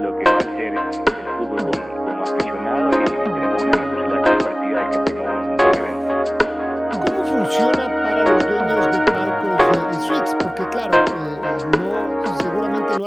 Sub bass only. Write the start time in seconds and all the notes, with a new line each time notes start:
Already playing: C#2
2.40 C#2
3.73 F2
4.73 C#2
5.07 D#2
7.74 D#2
9.07 G#2
9.41 A#1
10.40 C#2